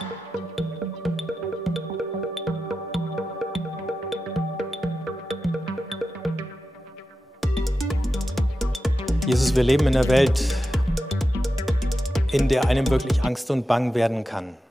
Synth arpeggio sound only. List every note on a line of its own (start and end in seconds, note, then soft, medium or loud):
0.01 0.04 G3 medium
0.34 0.44 G3 loud
0.58 0.67 G3 medium
0.82 0.88 G3 medium
1.05 1.09 G3 medium
1.43 1.49 G3 loud
1.66 1.73 G3 medium
1.90 1.94 G3 medium
2.14 2.16 G3 medium
2.47 2.57 G3 loud
2.71 2.80 G3 medium
2.94 3.01 G3 medium
3.18 3.22 G3 medium
3.55 3.62 G3 loud
3.79 3.86 G3 medium
4.02 4.07 G3 medium
4.26 4.29 G3 medium
4.59 4.69 G3 medium
4.83 4.93 G3 medium
5.07 5.13 G3 medium
5.30 5.34 G3 medium
5.68 5.75 G3 loud
5.91 5.98 G3 medium
6.15 6.20 G3 medium
6.39 6.41 G3 medium
7.57 7.60 G3 medium
7.90 8.00 G3 loud
8.14 8.23 G3 medium
8.38 8.44 G3 medium
8.61 8.65 G3 medium
8.99 9.05 G3 loud
9.22 9.29 G3 medium
9.46 9.50 G3 medium
9.69 9.72 G3 medium
10.03 10.12 G3 loud
10.26 10.36 G3 medium
10.50 10.56 G3 medium
10.74 10.77 G3 medium
11.11 11.18 G3 loud
11.35 11.41 G3 medium
11.58 11.63 G3 medium
11.82 11.85 G3 medium
12.15 12.25 G3 loud
12.39 12.49 G3 medium
12.63 12.69 G3 medium
12.86 12.90 G3 medium
13.24 13.29 G3 loud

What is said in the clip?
Jesus, wir leben in einer Welt, in der einem wirklich Angst und Bang werden kann.